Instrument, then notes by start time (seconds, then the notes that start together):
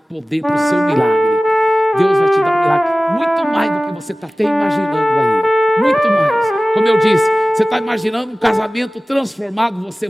flugelhorn
0.44 D4
0.93 A4
1.43 A4
1.93 G4
2.43 F4
2.82 E4
3.20 E4
3.43 D4
4.44 D4
4.93 A4
5.43 A4
5.82 C5
5.94 D5
6.30 A#4
6.44 A4
6.50 G4
6.58 A4
8.40 A4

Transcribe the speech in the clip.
poder para o seu milagre, Deus vai te dar um milagre muito mais do que você está até imaginando aí. Muito mais. Como eu disse, você está imaginando um casamento transformado, você